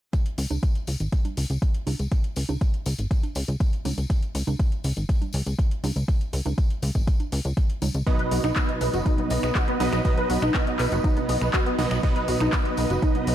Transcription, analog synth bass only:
0.38 0.46 C#2 medium
0.50 0.59 C#2 medium
0.88 0.96 C#2 medium
1.00 1.08 G#1 medium
1.37 1.46 C#2 medium
1.50 1.58 C#2 medium
1.87 1.95 C#2 medium
1.99 2.08 C#2 medium
2.36 2.45 C#2 medium
2.49 2.57 C#2 medium
2.86 2.94 C#2 medium
2.99 3.07 G#1 medium
3.36 3.44 C#2 loud
3.48 3.56 C#2 medium
3.85 3.93 C#2 medium
3.97 4.06 C#2 medium
4.35 4.43 C#2 medium
4.47 4.55 C#2 medium
4.84 4.93 C#2 medium
4.97 5.05 G#1 medium
5.34 5.42 C#2 loud
5.46 5.55 C#2 medium
5.83 5.92 C#2 medium
5.96 6.04 C#2 medium
6.33 6.41 C#2 medium
6.46 6.54 C#2 medium
6.83 6.91 C#2 medium
6.95 7.03 G#1 medium
7.32 7.41 C#2 medium
7.45 7.53 C#2 medium
7.82 7.90 C#2 medium
7.94 8.03 C#2 medium
8.31 8.40 B1 medium
8.44 8.52 B1 medium
8.81 8.89 B1 medium
8.93 9.02 F#1 medium
9.30 9.39 B1 medium
9.43 9.51 B1 medium
9.80 9.88 B1 medium
9.93 10.01 B1 medium
10.30 10.38 B1 loud
10.42 10.50 B1 medium
10.79 10.88 B1 medium
10.92 11.00 F#1 medium
11.29 11.37 B1 medium
11.41 11.50 B1 medium
11.78 11.87 B1 medium
11.91 11.99 B1 medium
12.28 12.36 B1 medium
12.40 12.49 B1 medium
12.78 12.86 B1 medium
12.90 12.98 F#1 medium
13.27 13.34 B1 medium

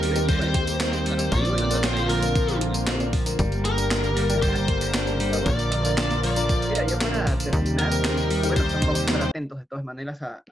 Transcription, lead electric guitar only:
0.00 0.25 A#4 medium
0.29 1.35 C5 loud
1.32 1.91 D5 loud
1.91 2.12 C5 loud
2.09 2.58 A#4 medium
3.65 4.39 A#4 medium
4.43 5.49 C5 loud
5.46 6.20 D5 loud
6.24 6.72 D5 loud
7.79 8.56 A#4 medium
8.56 9.31 C5 loud

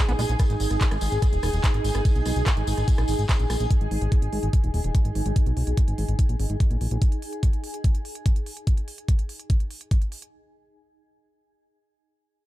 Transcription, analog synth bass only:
0.09 0.15 A#1 medium
0.19 0.25 A#1 loud
0.29 0.36 A#1 medium
0.50 0.56 G#1 medium
0.60 0.67 G#1 loud
0.71 0.77 G#1 medium
0.91 0.98 G#1 medium
1.02 1.08 G#1 loud
1.12 1.18 G#1 medium
1.33 1.39 D#1 medium
1.43 1.49 D#1 loud
1.53 1.60 D#1 medium
1.74 1.80 G#1 medium
1.84 1.91 G#1 loud
1.95 2.01 G#1 medium
2.15 2.22 B1 medium
2.26 2.32 B1 loud
2.36 2.42 B1 medium
2.57 2.63 G#1 medium
2.67 2.73 G#1 loud
2.77 2.84 G#1 medium
2.98 3.04 A#1 medium
3.08 3.15 G#1 loud
3.19 3.25 G#1 medium
3.40 3.46 A#1 medium
3.50 3.56 A#1 medium
3.60 3.67 A#1 medium
3.81 3.87 G#1 medium
3.91 3.98 G#1 loud
4.02 4.08 G#1 medium
4.22 4.29 G#1 medium
4.33 4.39 G#1 loud
4.43 4.49 G#1 medium
4.64 4.70 D#1 medium
4.74 4.80 D#1 medium
4.84 4.91 D#1 loud
5.05 5.11 G#1 medium
5.15 5.22 G#1 loud
5.26 5.32 G#1 medium
5.46 5.53 B1 medium
5.57 5.63 B1 loud
5.67 5.73 B1 medium
5.88 5.94 G#1 medium
5.98 6.04 G#1 loud
6.08 6.15 G#1 loud
6.29 6.36 A#1 medium
6.40 6.46 G#1 loud
6.50 6.56 G#1 medium
6.71 6.77 A#1 medium
6.81 6.87 A#1 medium
6.91 6.98 A#1 loud

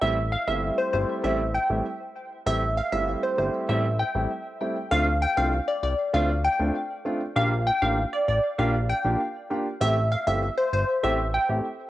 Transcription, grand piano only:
0.01 0.16 G3 medium
0.01 0.16 A3 medium
0.01 0.16 C4 medium
0.01 0.16 E4 loud
0.47 0.90 G3 medium
0.47 0.90 A3 medium
0.47 0.90 C4 medium
0.47 0.90 E4 medium
0.93 1.21 G3 medium
0.93 1.22 A3 medium
0.93 1.22 C4 medium
0.93 1.22 E4 medium
1.24 1.38 G3 loud
1.24 1.39 A3 medium
1.24 1.39 C4 medium
1.24 1.39 E4 loud
1.70 1.84 G3 medium
1.70 1.85 A3 medium
1.70 1.85 C4 medium
1.70 1.85 E4 medium
2.46 2.61 G3 medium
2.46 2.61 A3 medium
2.46 2.61 C4 medium
2.46 2.61 E4 loud
2.92 3.35 G3 medium
2.92 3.35 A3 medium
2.92 3.35 C4 medium
2.92 3.35 E4 medium
3.38 3.66 G3 medium
3.38 3.66 A3 medium
3.38 3.67 C4 medium
3.38 3.67 E4 medium
3.69 3.83 G3 loud
3.69 3.84 A3 medium
3.69 3.84 C4 medium
3.69 3.84 E4 loud
4.15 4.29 G3 medium
4.15 4.29 A3 medium
4.15 4.30 C4 medium
4.15 4.30 E4 medium
4.61 4.75 G3 medium
4.61 4.75 A3 medium
4.61 4.75 C4 medium
4.61 4.76 E4 medium
4.91 5.06 A3 medium
4.91 5.06 C4 medium
4.91 5.06 D4 medium
4.91 5.06 F4 loud
5.37 5.52 A3 medium
5.37 5.52 C4 medium
5.37 5.52 D4 medium
5.37 5.52 F4 medium
6.13 6.28 A3 loud
6.13 6.28 C4 medium
6.13 6.28 D4 medium
6.13 6.29 F4 loud
6.59 6.74 A3 medium
6.59 6.74 C4 medium
6.59 6.74 D4 medium
6.59 6.74 F4 medium
7.05 7.20 A3 medium
7.05 7.20 C4 medium
7.05 7.20 D4 medium
7.05 7.20 F4 medium
7.36 7.51 A#3 loud
7.36 7.51 D4 medium
7.36 7.51 F4 medium
7.36 7.51 G4 loud
7.82 7.97 A#3 medium
7.82 7.97 D4 medium
7.82 7.97 F4 medium
7.82 7.97 G4 medium
8.58 8.73 A#3 loud
8.58 8.73 D4 medium
8.58 8.73 F4 medium
8.58 8.73 G4 loud
9.04 9.19 A#3 medium
9.04 9.19 D4 medium
9.04 9.19 F4 medium
9.04 9.19 G4 medium
9.50 9.65 A#3 medium
9.50 9.65 D4 medium
9.50 9.65 F4 medium
9.50 9.65 G4 medium
9.81 9.96 A3 medium
9.81 9.96 C4 medium
9.81 9.96 E4 medium
9.81 9.96 G4 loud
10.27 10.41 A3 medium
10.27 10.42 C4 medium
10.27 10.42 E4 medium
10.27 10.42 G4 medium
11.03 11.18 A3 loud
11.03 11.18 C4 medium
11.03 11.18 E4 medium
11.03 11.18 G4 loud
11.49 11.64 A3 medium
11.49 11.64 C4 medium
11.49 11.64 E4 medium
11.49 11.64 G4 medium

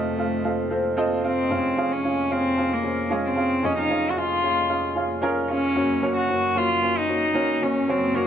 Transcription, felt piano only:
0.00 1.47 F1 soft
0.00 1.47 F2 soft
0.00 0.18 C4 medium
0.00 0.18 F4 medium
0.00 0.19 A4 medium
0.00 0.71 C5 medium
0.00 0.98 D#5 medium
0.00 0.19 F5 medium
0.18 0.42 C4 medium
0.18 0.43 F4 medium
0.18 0.43 A4 medium
0.18 0.43 F5 medium
0.44 0.69 C4 medium
0.44 0.69 F4 medium
0.44 0.69 A4 medium
0.44 0.70 F5 medium
0.70 0.95 C4 medium
0.70 0.96 F4 medium
0.70 0.96 A4 medium
0.70 0.97 C5 medium
0.97 1.22 C4 loud
0.97 1.22 F4 medium
0.97 1.23 A4 medium
0.97 1.23 D#5 loud
1.24 1.49 C4 medium
1.24 1.49 F4 medium
1.24 1.50 A4 medium
1.24 1.50 F5 medium
1.50 3.59 F1 medium
1.50 3.59 F2 medium
1.50 1.75 C#4 medium
1.50 1.76 F4 medium
1.50 1.76 G#4 medium
1.50 1.76 F5 medium
1.77 2.02 C#4 medium
1.77 2.03 F4 medium
1.77 2.03 G#4 medium
1.77 2.03 F5 medium
2.04 2.28 C#4 medium
2.04 2.29 F4 soft
2.04 2.29 G#4 medium
2.04 2.29 F5 medium
2.30 2.56 C#4 medium
2.30 2.56 F4 medium
2.30 2.56 G#4 medium
2.30 2.56 F5 medium
2.57 2.82 C#4 medium
2.57 2.82 F4 medium
2.57 2.82 G#4 medium
2.57 2.83 F5 medium
2.83 3.08 C#4 medium
2.83 3.09 F4 soft
2.83 3.09 G#4 medium
2.83 3.09 C5 medium
3.09 3.34 C#4 medium
3.09 3.35 F4 medium
3.09 3.35 G#4 medium
3.09 3.35 F5 medium
3.36 3.61 C#4 medium
3.36 3.62 F4 soft
3.36 3.62 G#4 medium
3.36 3.62 F5 medium
3.63 5.72 F1 soft
3.63 5.72 F2 soft
3.63 3.88 C#4 medium
3.63 3.89 F4 medium
3.63 3.89 G#4 medium
3.63 3.89 D#5 medium
3.90 4.15 C#4 medium
3.90 4.15 F4 medium
3.90 4.15 G#4 medium
3.90 4.16 F5 medium
4.17 4.41 C#4 medium
4.17 4.42 F4 medium
4.17 4.42 G#4 medium
4.17 4.42 F5 medium
4.43 4.67 C#4 medium
4.43 4.68 F4 medium
4.43 4.68 G#4 medium
4.43 4.68 F5 medium
4.69 4.94 C#4 medium
4.69 4.94 F4 medium
4.69 4.94 G#4 medium
4.69 4.95 F5 medium
4.95 5.20 C#4 medium
4.95 5.21 F4 medium
4.95 5.21 G#4 medium
4.95 5.22 F5 medium
5.22 5.48 C#4 loud
5.22 5.48 F4 medium
5.22 5.48 G#4 medium
5.22 5.48 A#4 loud
5.49 5.74 C#4 medium
5.49 5.75 F4 medium
5.49 5.75 G#4 medium
5.49 5.75 F5 medium
5.75 7.84 F#1 medium
5.75 7.85 F#2 medium
5.75 6.00 A#3 medium
5.75 6.01 C#4 medium
5.75 6.01 F#4 medium
5.75 6.01 C#5 medium
6.02 6.27 A#3 medium
6.02 6.28 C#4 medium
6.02 6.28 F#4 medium
6.02 6.28 C#5 medium
6.29 6.53 A#3 medium
6.29 6.54 C#4 soft
6.29 6.54 F#4 medium
6.29 6.54 C#5 medium
6.55 6.80 A#3 medium
6.55 6.81 C#4 medium
6.55 6.81 F#4 medium
6.55 6.81 C#5 medium
6.82 7.07 A#3 medium
6.82 7.07 C#4 medium
6.82 7.07 F#4 medium
6.82 7.08 C#5 medium
7.08 7.32 A#3 medium
7.08 7.33 C#4 soft
7.08 7.33 F#4 soft
7.08 7.34 C#5 medium
7.34 7.59 A#3 medium
7.34 7.60 C#4 medium
7.34 7.60 F#4 medium
7.34 7.61 C#5 medium
7.61 7.87 A#3 medium
7.61 7.87 C#4 medium
7.61 7.87 F#4 medium
7.61 7.87 C#5 medium
7.88 8.26 F#1 soft
7.88 8.26 F#2 soft
7.88 8.13 A#3 medium
7.88 8.13 C#4 medium
7.88 8.14 F#4 medium
7.88 8.14 C#5 medium
8.14 8.26 A#3 medium
8.14 8.26 C#4 medium
8.14 8.26 F#4 medium
8.14 8.26 C#5 medium

